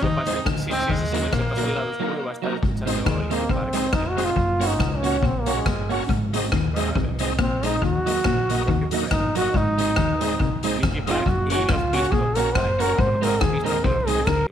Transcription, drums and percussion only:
0.03 kick
0.26 closed hi-hat
0.46 kick, cross-stick
0.71 closed hi-hat
0.89 kick
1.14 closed hi-hat
1.33 kick, cross-stick
1.58 closed hi-hat
2.63 kick
2.87 closed hi-hat
3.06 kick, cross-stick
3.31 closed hi-hat
3.49 kick
3.73 closed hi-hat
3.93 kick, cross-stick
4.18 closed hi-hat
4.36 kick
4.61 closed hi-hat
4.80 kick, cross-stick
5.04 closed hi-hat
5.23 kick
5.46 closed hi-hat
5.66 kick, cross-stick
5.90 open hi-hat
6.08 kick, hi-hat pedal
6.34 closed hi-hat
6.52 kick, cross-stick
6.76 closed hi-hat
6.96 kick
7.19 closed hi-hat
7.39 kick, cross-stick
7.63 closed hi-hat
7.82 kick
8.07 closed hi-hat
8.24 kick, cross-stick
8.50 closed hi-hat
8.68 kick
8.91 closed hi-hat
9.11 kick, cross-stick
9.35 closed hi-hat
9.54 kick
9.78 closed hi-hat
9.96 kick, cross-stick
10.21 closed hi-hat
10.40 kick
10.63 closed hi-hat
10.83 kick, cross-stick
11.07 closed hi-hat
11.26 kick
11.50 closed hi-hat
11.69 kick, cross-stick
11.93 closed hi-hat
12.12 kick
12.35 closed hi-hat
12.55 kick, cross-stick
12.80 closed hi-hat
12.98 kick
13.23 closed hi-hat
13.41 kick, cross-stick
13.66 closed hi-hat
13.84 kick
14.08 closed hi-hat
14.27 kick, cross-stick

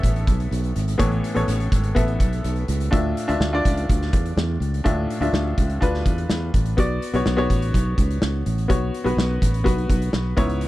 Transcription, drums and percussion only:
0.03 kick, closed hi-hat
0.16 closed hi-hat
0.27 kick, closed hi-hat
0.40 closed hi-hat
0.52 closed hi-hat
0.64 closed hi-hat
0.76 closed hi-hat
0.88 closed hi-hat
0.99 kick, closed hi-hat
1.12 closed hi-hat
1.24 closed hi-hat
1.36 closed hi-hat
1.48 closed hi-hat
1.60 closed hi-hat
1.72 kick, closed hi-hat
1.84 closed hi-hat
1.96 kick, closed hi-hat
2.08 closed hi-hat
2.20 kick, closed hi-hat
2.33 closed hi-hat
2.44 closed hi-hat
2.56 closed hi-hat
2.68 closed hi-hat
2.80 closed hi-hat
2.93 kick, closed hi-hat
3.17 closed hi-hat
3.29 closed hi-hat
3.41 snare
3.65 kick, closed hi-hat
3.77 closed hi-hat
3.89 kick, closed hi-hat
4.02 snare
4.13 kick, closed hi-hat
4.26 closed hi-hat
4.38 snare
4.62 closed hi-hat
4.74 closed hi-hat
4.86 kick, closed hi-hat
5.10 closed hi-hat
5.22 closed hi-hat
5.34 snare
5.58 kick, closed hi-hat
5.70 closed hi-hat
5.82 kick, closed hi-hat
5.94 snare
6.06 kick, closed hi-hat
6.18 closed hi-hat
6.30 snare
6.54 kick, closed hi-hat
6.66 closed hi-hat
6.78 kick, closed hi-hat
7.02 closed hi-hat
7.14 closed hi-hat
7.26 snare
7.39 closed hi-hat
7.50 kick, closed hi-hat
7.62 closed hi-hat
7.74 kick, closed hi-hat
7.98 kick, closed hi-hat
8.11 closed hi-hat
8.22 snare
8.46 closed hi-hat
8.58 closed hi-hat
8.70 kick, closed hi-hat
8.94 closed hi-hat
9.06 closed hi-hat
9.18 snare
9.42 kick, closed hi-hat
9.54 closed hi-hat
9.66 kick, closed hi-hat
9.78 closed hi-hat
9.90 kick, closed hi-hat
10.02 closed hi-hat
10.13 snare
10.37 kick, closed hi-hat
10.49 closed hi-hat
10.61 closed hi-hat

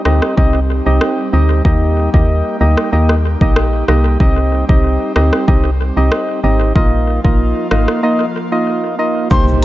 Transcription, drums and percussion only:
0.05 cross-stick
0.22 cross-stick
0.38 kick
1.01 cross-stick
1.65 kick
2.14 kick
2.77 cross-stick
3.09 cross-stick
3.41 kick
3.56 cross-stick
3.88 cross-stick
4.20 kick
4.69 kick
5.16 cross-stick
5.33 cross-stick
5.48 kick
6.12 cross-stick
6.75 kick
7.25 kick
7.71 cross-stick
7.88 cross-stick
9.31 kick, shaker
9.48 shaker

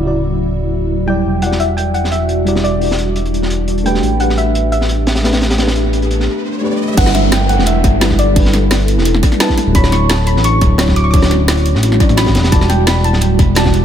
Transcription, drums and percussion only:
1.42 closed hi-hat
1.52 snare
1.60 closed hi-hat
1.78 closed hi-hat
1.94 closed hi-hat
2.04 snare
2.12 closed hi-hat
2.29 closed hi-hat
2.47 closed hi-hat
2.55 snare
2.65 closed hi-hat
2.81 open hi-hat
2.91 snare
2.99 closed hi-hat
3.16 closed hi-hat
3.26 closed hi-hat
3.34 closed hi-hat
3.42 snare
3.50 closed hi-hat
3.68 closed hi-hat
3.78 closed hi-hat
3.86 closed hi-hat
3.94 snare
4.03 closed hi-hat
4.20 closed hi-hat
4.30 snare
4.38 closed hi-hat
4.55 closed hi-hat
4.72 closed hi-hat
4.81 snare
4.89 closed hi-hat
5.07 snare, closed hi-hat
5.15 snare, closed hi-hat
5.24 snare, closed hi-hat
5.33 snare, closed hi-hat
5.41 snare, closed hi-hat
5.50 snare, closed hi-hat
5.58 snare, closed hi-hat
5.67 snare, closed hi-hat
5.76 closed hi-hat
5.93 closed hi-hat
6.02 closed hi-hat
6.11 closed hi-hat
6.20 snare
6.97 kick, closed hi-hat, crash
7.06 snare
7.14 snare, closed hi-hat
7.32 snare, closed hi-hat
7.49 closed hi-hat
7.59 snare
7.66 closed hi-hat
7.84 kick, closed hi-hat
8.01 snare, closed hi-hat
8.10 kick, snare
8.19 closed hi-hat
8.36 kick, closed hi-hat, open hi-hat
8.45 snare
8.54 snare, closed hi-hat
8.71 snare, closed hi-hat
8.80 closed hi-hat
8.88 closed hi-hat
8.98 snare
9.05 closed hi-hat
9.14 snare
9.23 kick, closed hi-hat
9.32 snare, closed hi-hat
9.40 snare, closed hi-hat
9.49 kick, snare
9.58 snare, closed hi-hat
9.75 kick, closed hi-hat
9.84 snare
9.92 snare, closed hi-hat
10.10 snare, closed hi-hat
10.27 closed hi-hat
10.37 snare
10.44 closed hi-hat
10.61 kick, closed hi-hat
10.78 snare, closed hi-hat
10.88 kick, snare
10.96 closed hi-hat
11.13 kick, closed hi-hat, open hi-hat
11.22 snare
11.31 snare, closed hi-hat
11.48 snare, closed hi-hat
11.57 closed hi-hat
11.66 closed hi-hat
11.75 snare
11.83 closed hi-hat
11.92 snare
12.00 kick, closed hi-hat
12.09 snare, closed hi-hat
12.17 snare, closed hi-hat
12.26 kick, snare, closed hi-hat
12.35 snare, closed hi-hat
12.44 snare, closed hi-hat
12.52 kick, closed hi-hat
12.61 snare
12.70 snare, closed hi-hat
12.87 snare, closed hi-hat
13.04 closed hi-hat
13.13 snare
13.21 closed hi-hat
13.39 kick, closed hi-hat
13.55 snare, closed hi-hat
13.65 kick, snare
13.74 closed hi-hat

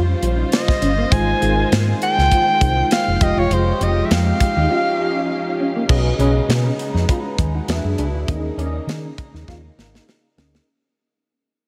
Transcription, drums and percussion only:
0.23 closed hi-hat
0.52 snare, closed hi-hat
0.68 kick, snare
0.82 closed hi-hat
1.12 kick, closed hi-hat
1.42 closed hi-hat
1.72 snare, closed hi-hat
2.02 closed hi-hat
2.18 snare
2.31 kick, closed hi-hat
2.61 kick, closed hi-hat
2.91 snare, closed hi-hat
3.21 kick, closed hi-hat
3.51 closed hi-hat
3.81 closed hi-hat
4.11 snare, closed hi-hat
4.40 kick, closed hi-hat
5.89 kick, crash
6.20 closed hi-hat
6.50 snare, closed hi-hat
6.79 closed hi-hat
6.96 snare
7.09 kick, closed hi-hat
7.38 kick, closed hi-hat
7.68 snare, closed hi-hat
7.98 closed hi-hat
8.28 kick, closed hi-hat
8.59 closed hi-hat
8.89 snare, closed hi-hat
9.18 kick, closed hi-hat
9.35 snare
9.48 kick, snare
9.79 snare
9.95 snare
10.09 snare
10.38 snare
10.55 snare

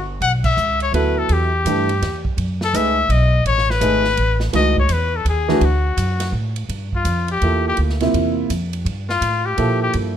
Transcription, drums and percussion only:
0.22 ride
0.44 kick, crash
0.57 hi-hat pedal
0.80 ride
0.94 ride
1.29 ride
1.66 hi-hat pedal, ride
1.89 ride
2.02 snare, ride
2.25 kick
2.38 ride
2.61 snare
2.74 hi-hat pedal, ride
3.10 ride
3.46 ride
3.58 snare
3.70 snare
3.81 hi-hat pedal, ride
4.04 snare
4.17 ride
4.40 snare
4.53 snare, ride
4.76 kick
4.89 hi-hat pedal, ride
5.26 ride
5.49 snare
5.61 ride
5.97 hi-hat pedal, ride
6.20 snare, ride
6.56 ride
6.69 ride
6.93 kick
7.05 hi-hat pedal, ride
7.28 ride
7.42 ride
7.77 ride
7.89 snare
8.00 snare, ride
8.14 ride
8.50 hi-hat pedal, ride
8.73 ride
8.86 ride
9.09 snare
9.22 hi-hat pedal, ride
9.58 ride
9.93 ride

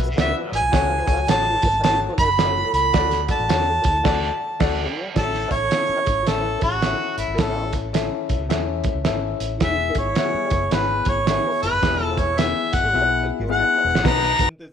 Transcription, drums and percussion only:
0.18 snare, closed hi-hat
0.53 closed hi-hat
0.73 kick, snare, closed hi-hat
1.08 kick, closed hi-hat
1.28 snare, closed hi-hat
1.62 kick, closed hi-hat
1.84 snare, closed hi-hat
2.18 kick, closed hi-hat
2.39 snare, closed hi-hat
2.74 closed hi-hat
2.94 kick, snare, closed hi-hat
3.11 snare, closed hi-hat
3.29 kick, closed hi-hat
3.49 snare, closed hi-hat
3.84 kick, closed hi-hat
4.05 kick, snare, crash
4.60 kick, snare, crash
5.16 kick, snare, closed hi-hat
5.34 snare
5.51 kick, closed hi-hat
5.71 snare, closed hi-hat
6.06 kick, closed hi-hat
6.27 snare, closed hi-hat
6.61 kick, closed hi-hat
6.82 snare, closed hi-hat
7.18 closed hi-hat
7.38 kick, snare, closed hi-hat
7.73 kick, closed hi-hat
7.94 snare, closed hi-hat
8.29 kick, closed hi-hat
8.50 snare, closed hi-hat
8.84 kick, closed hi-hat
9.05 snare, closed hi-hat
9.40 closed hi-hat
9.60 kick, snare, closed hi-hat
9.95 kick, closed hi-hat
10.15 snare, closed hi-hat
10.50 kick, closed hi-hat
10.71 snare, closed hi-hat
11.05 kick, closed hi-hat
11.27 snare, closed hi-hat
11.63 closed hi-hat
11.83 kick, snare, closed hi-hat
12.18 kick, closed hi-hat
12.38 snare, closed hi-hat
12.73 kick, closed hi-hat
13.95 snare
14.05 kick, snare, crash
14.23 snare
14.39 kick, closed hi-hat

